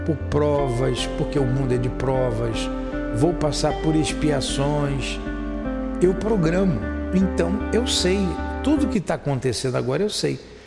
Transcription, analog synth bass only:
0.00 0.15 F2 medium
0.20 0.54 F2 loud
0.59 0.93 F1 loud
0.98 1.32 F1 loud
1.37 1.71 F1 loud
1.76 2.10 F1 medium
2.15 2.49 F1 loud
2.53 2.88 F1 loud
2.93 3.27 F1 loud
3.31 3.65 F1 loud
3.70 4.04 G1 loud
4.09 4.44 G1 medium
4.48 4.83 G1 loud
4.87 5.22 G1 loud
5.26 5.60 G1 loud
5.65 5.99 G1 loud
6.04 6.38 G1 loud
6.43 6.77 G1 loud
6.81 7.16 D2 loud
7.20 7.55 D2 loud
7.60 7.94 D2 loud
7.99 8.33 D2 loud
8.38 8.72 D2 medium
8.77 8.96 D2 loud

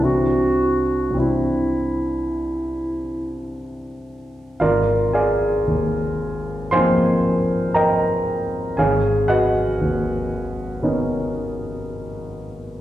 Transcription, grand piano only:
0.00 1.09 C2 soft
0.00 1.11 E3 soft
0.00 1.13 C4 soft
0.00 1.15 D4 soft
0.00 1.16 E4 soft
1.10 4.51 C2 soft
1.10 4.52 E3 soft
1.10 4.53 C4 soft
1.17 4.54 D4 soft
1.17 4.55 E4 soft
4.60 8.74 G#1 soft
4.60 5.10 F4 soft
4.60 5.10 A#4 soft
4.60 5.10 D5 soft
4.60 5.13 F5 medium
5.13 6.68 G#4 soft
5.13 6.68 D5 soft
5.13 6.68 F5 soft
5.13 6.71 G#5 medium
5.67 7.34 D#2 soft
6.71 8.74 F3 soft
6.71 8.74 A#3 soft
6.71 8.74 C4 soft
6.71 8.74 D#4 soft
6.71 7.71 C5 soft
6.71 7.71 F5 soft
6.71 7.71 G#5 soft
6.71 7.74 C6 medium
7.74 8.74 A#4 soft
7.74 8.74 D#5 soft
7.74 8.74 G5 soft
7.74 8.77 A#5 medium
8.77 12.81 G#1 soft
8.77 9.26 G#4 soft
8.77 9.26 C#5 soft
8.77 9.26 F5 soft
8.77 9.29 G#5 medium
9.28 12.81 F#4 soft
9.28 12.81 B4 soft
9.28 12.81 D#5 soft
9.28 12.81 F#5 medium
9.81 11.43 D#2 soft
10.82 12.81 D#3 soft
10.82 12.81 B3 soft
10.82 12.81 C#4 soft
10.82 12.81 D#4 soft

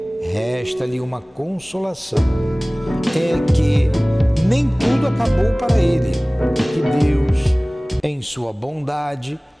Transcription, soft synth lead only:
0.00 0.40 A4 medium
0.39 1.28 F#4 medium
2.12 2.20 G#4 medium
2.19 3.08 A4 medium
3.07 3.50 B4 medium
3.50 3.90 B4 loud
3.88 3.95 C5 medium
3.94 4.82 C#5 loud
5.26 6.37 C5 loud
6.40 6.48 B4 medium
6.56 7.02 A4 loud
7.00 7.46 G4 medium
7.45 8.00 F#4 medium

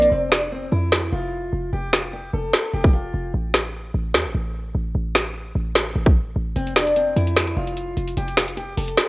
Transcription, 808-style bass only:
0.00 0.11 A#1 loud
0.12 0.70 F1 loud
0.72 1.11 F2 loud
1.12 1.51 F1 loud
1.53 1.72 F1 loud
1.73 2.31 F1 loud
2.33 2.52 F1 loud
2.73 3.12 F1 loud
3.14 3.33 F1 loud
3.34 3.92 A1 loud
3.94 4.16 A1 loud
4.14 4.27 E2 loud
4.25 4.34 A1 loud
4.34 4.73 A1 loud
4.75 4.94 A1 loud
4.95 5.53 A1 loud
5.55 5.94 A1 loud
5.96 6.34 A1 loud
6.36 6.55 A1 loud
6.56 7.14 F1 loud
7.16 7.55 F2 loud
7.57 7.95 F1 loud
7.97 8.16 F1 loud
8.17 8.75 F1 loud
8.77 8.97 F1 loud

